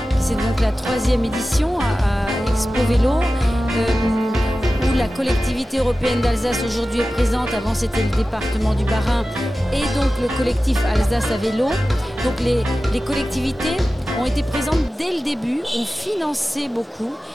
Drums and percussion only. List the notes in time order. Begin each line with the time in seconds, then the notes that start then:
0.11 kick, closed hi-hat
0.40 closed hi-hat
0.57 kick, cross-stick, closed hi-hat
0.86 closed hi-hat
1.05 kick, closed hi-hat
1.34 closed hi-hat
1.52 kick, cross-stick, closed hi-hat
1.80 closed hi-hat
1.89 cross-stick
1.99 kick, closed hi-hat
2.29 closed hi-hat
2.46 kick, cross-stick, closed hi-hat
2.76 closed hi-hat
2.94 kick, closed hi-hat
3.23 closed hi-hat
3.41 kick, cross-stick, closed hi-hat
3.70 closed hi-hat
3.88 kick, snare, crash
4.35 kick, snare
4.63 kick, snare
4.82 kick, snare
5.29 kick, snare, crash
5.76 closed hi-hat
6.05 closed hi-hat
6.23 kick, cross-stick, closed hi-hat
6.52 closed hi-hat
6.71 closed hi-hat
7.00 closed hi-hat
7.18 kick, cross-stick, closed hi-hat
7.47 closed hi-hat
7.66 closed hi-hat
7.95 closed hi-hat
8.12 kick, cross-stick, closed hi-hat
8.41 closed hi-hat
8.61 closed hi-hat
8.89 closed hi-hat
9.07 kick, cross-stick, closed hi-hat
9.36 closed hi-hat
9.54 closed hi-hat
9.83 closed hi-hat
10.01 kick, cross-stick, closed hi-hat
10.30 closed hi-hat
10.49 closed hi-hat
10.76 closed hi-hat
10.95 kick, cross-stick, closed hi-hat
11.24 cross-stick, closed hi-hat
11.43 closed hi-hat
11.72 closed hi-hat
11.90 kick, cross-stick, closed hi-hat
12.19 closed hi-hat
12.38 closed hi-hat
12.66 closed hi-hat
12.84 kick, cross-stick, closed hi-hat
13.12 closed hi-hat
13.31 closed hi-hat
13.60 closed hi-hat
13.78 kick, snare, closed hi-hat
14.06 closed hi-hat
14.26 closed hi-hat
14.53 closed hi-hat
14.72 kick, snare, closed hi-hat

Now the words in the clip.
c'est donc la troisième édition à, Expo Vélo, euh, où la collectivité européenne d'Alsace aujourd'hui est présente. Avant, c'était le département du Bas-Rhin et donc le collectif Alsace à vélo. Donc les collectivités ont été présentes dès le début, ont financé beaucoup.